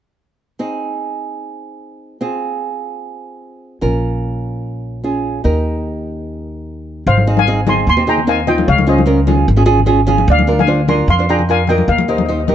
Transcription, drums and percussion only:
7.17 high conga medium
7.37 high conga medium
7.67 high conga medium
7.67 low conga medium
8.18 low conga medium
8.47 low conga medium
8.58 high conga medium
8.78 high conga medium
8.98 high conga medium
9.28 high conga medium
9.28 low conga medium
9.79 low conga medium
10.08 low conga medium
10.18 high conga medium
10.39 high conga medium
10.59 high conga medium
10.88 high conga medium
10.88 low conga medium
11.39 low conga medium
11.67 low conga medium
11.78 high conga medium
11.98 high conga medium
12.18 high conga medium
12.48 high conga medium
12.48 low conga medium

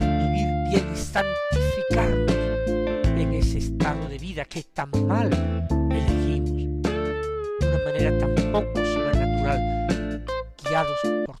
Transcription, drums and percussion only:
0.00 kick loud
0.00 closed hi-hat medium
0.38 closed hi-hat medium
0.76 snare loud
0.76 closed hi-hat medium
0.97 snare soft
0.97 closed hi-hat soft
1.14 closed hi-hat medium
1.36 closed hi-hat soft
1.53 closed hi-hat medium
1.91 closed hi-hat medium
2.28 snare medium
2.28 closed hi-hat medium
2.67 closed hi-hat medium
3.04 kick loud
3.04 closed hi-hat medium
3.42 kick medium
3.42 closed hi-hat medium
3.81 snare loud
3.81 closed hi-hat medium
4.02 closed hi-hat soft
4.19 closed hi-hat medium
4.56 closed hi-hat medium
4.77 closed hi-hat soft
4.94 snare soft
4.94 closed hi-hat medium
5.32 snare loud
5.32 closed hi-hat medium
5.70 closed hi-hat medium
6.08 kick loud
6.08 closed hi-hat medium
6.46 closed hi-hat medium
6.84 snare loud
6.84 closed hi-hat medium
7.05 closed hi-hat soft
7.23 closed hi-hat medium
7.44 closed hi-hat soft
7.61 closed hi-hat medium
7.99 closed hi-hat medium
8.37 snare medium
8.37 closed hi-hat medium
8.75 closed hi-hat medium
9.13 kick loud
9.13 closed hi-hat medium
9.36 snare soft
9.52 closed hi-hat medium
9.90 snare loud
9.90 closed hi-hat medium
10.11 closed hi-hat soft
10.28 closed hi-hat medium
10.66 closed hi-hat medium
10.87 closed hi-hat soft
11.04 closed hi-hat medium

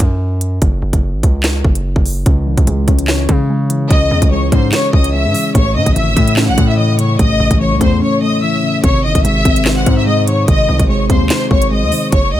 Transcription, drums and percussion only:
0.00 kick loud
0.00 closed hi-hat medium
0.41 closed hi-hat medium
0.62 kick loud
0.62 closed hi-hat medium
0.93 kick medium
0.93 closed hi-hat medium
1.23 kick loud
1.23 closed hi-hat medium
1.43 snare loud
1.43 clap medium
1.43 closed hi-hat medium
1.64 kick loud
1.75 closed hi-hat medium
1.96 kick medium
2.06 open hi-hat medium
2.26 kick loud
2.26 closed hi-hat medium
2.57 kick medium
2.57 closed hi-hat medium
2.67 closed hi-hat medium
2.88 kick loud
2.88 closed hi-hat medium
2.99 closed hi-hat medium
3.08 snare loud
3.08 clap medium
3.29 kick loud
3.29 closed hi-hat medium
3.70 closed hi-hat medium
3.91 kick loud
3.91 closed hi-hat medium
4.22 kick medium
4.22 closed hi-hat medium
4.52 kick loud
4.52 closed hi-hat medium
4.72 snare loud
4.72 clap medium
4.72 closed hi-hat medium
4.93 kick loud
5.04 closed hi-hat medium
5.34 open hi-hat medium
5.55 kick loud
5.55 closed hi-hat medium
5.86 kick medium
5.86 closed hi-hat medium
5.96 closed hi-hat medium
6.17 kick loud
6.17 closed hi-hat medium
6.27 closed hi-hat medium
6.37 snare loud
6.37 clap medium
6.58 kick loud
6.58 closed hi-hat medium
6.99 closed hi-hat medium
7.19 kick loud
7.19 closed hi-hat medium
7.51 kick medium
7.51 closed hi-hat medium
7.81 kick loud
7.81 closed hi-hat medium
8.84 kick loud
8.84 closed hi-hat medium
9.15 kick medium
9.15 closed hi-hat medium
9.25 closed hi-hat medium
9.45 kick loud
9.45 closed hi-hat medium
9.56 closed hi-hat medium
9.65 snare loud
9.65 clap medium
9.86 kick loud
9.86 closed hi-hat medium
10.28 closed hi-hat medium
10.48 kick loud
10.48 closed hi-hat medium
10.79 kick medium
10.79 closed hi-hat medium
11.10 kick loud
11.10 closed hi-hat medium
11.30 snare loud
11.30 clap medium
11.30 closed hi-hat medium
11.51 kick loud
11.62 closed hi-hat medium
11.92 open hi-hat medium
12.12 kick loud
12.12 closed hi-hat medium

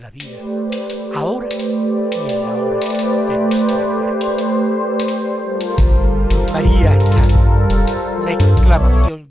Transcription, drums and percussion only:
0.20 closed hi-hat soft
0.72 closed hi-hat medium
0.90 closed hi-hat soft
1.51 closed hi-hat medium
1.60 closed hi-hat soft
2.12 closed hi-hat medium
2.29 closed hi-hat medium
2.82 closed hi-hat medium
2.86 closed hi-hat soft
2.90 closed hi-hat soft
2.95 closed hi-hat soft
2.99 closed hi-hat soft
3.51 closed hi-hat medium
3.69 closed hi-hat soft
4.21 closed hi-hat medium
4.38 closed hi-hat soft
5.00 closed hi-hat medium
5.08 closed hi-hat soft
5.61 closed hi-hat medium
5.78 kick loud
5.78 closed hi-hat soft
6.30 closed hi-hat medium
6.48 closed hi-hat soft
6.65 kick medium
7.00 closed hi-hat soft
7.06 closed hi-hat soft
7.12 closed hi-hat soft
7.18 kick loud
7.18 closed hi-hat soft
7.23 closed hi-hat soft
7.29 closed hi-hat medium
7.35 kick medium
7.70 closed hi-hat medium
7.87 closed hi-hat soft
8.40 closed hi-hat medium
8.57 kick loud
8.57 closed hi-hat soft

